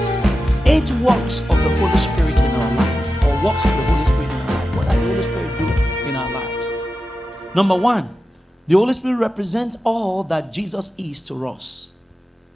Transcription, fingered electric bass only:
0.00 0.17 A#1 loud
0.24 0.60 C2 medium
0.67 1.03 D2 loud
1.09 1.45 A#1 loud
1.52 1.88 D#2 loud
1.95 2.31 A#1 medium
2.37 2.80 C2 medium
2.80 3.00 E2 medium
3.05 3.20 E1 loud
3.22 3.58 F1 loud
3.65 4.01 A1 medium
4.07 4.43 C2 loud
4.50 4.71 F1 medium
4.74 4.90 A1 medium
4.92 7.88 A#1 loud

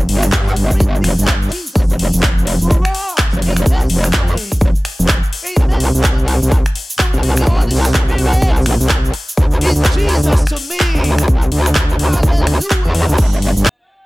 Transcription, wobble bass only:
0.09 0.31 G1 medium
0.33 0.55 G2 loud
0.57 1.03 G1 loud
1.04 1.16 F1 loud
1.18 1.50 G1 loud
1.76 2.11 F1 medium
2.14 2.59 F1 loud
2.61 2.83 F1 loud
3.33 3.64 F1 loud
3.66 3.88 C2 loud
3.90 4.12 F1 loud
4.14 4.36 F2 loud
4.61 4.73 F1 loud
4.99 5.21 F1 loud
5.56 5.92 C2 loud
5.95 6.40 C2 loud
6.42 6.64 C2 loud
7.14 7.45 C2 loud
7.47 7.69 A#1 loud
7.71 7.93 C2 loud
7.95 8.17 C2 loud
8.18 8.64 C2 loud
8.66 8.78 A#1 loud
8.80 9.12 C2 loud
9.37 9.73 D2 loud
9.76 10.21 D2 loud
10.23 10.45 D2 loud
10.95 11.26 D2 loud
11.28 11.50 C2 loud
11.52 11.74 D2 medium
11.76 11.98 D2 loud
11.99 12.35 D2 medium
12.38 12.59 D2 medium
12.85 13.07 E2 loud
13.09 13.17 D2 loud
13.18 13.54 G1 loud
13.56 13.69 G1 loud

